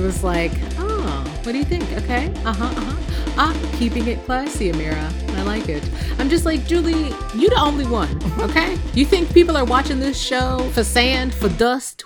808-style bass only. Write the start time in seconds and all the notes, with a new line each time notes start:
Already playing: D1
0.16 A1
0.53 C2
1.35 D1
1.62 A1
1.99 C2
2.72 D1
2.90 D1
3.09 A1
3.45 C2
4.28 D1
4.55 A1
4.92 C2
5.46 A1
5.83 D1
6.01 A1
6.38 C2
7.21 D1
7.47 A1
7.84 C2
8.57 D1
8.76 D1
8.94 A1
9.31 C2
10.13 D1
10.40 A1
10.77 C2
11.50 D1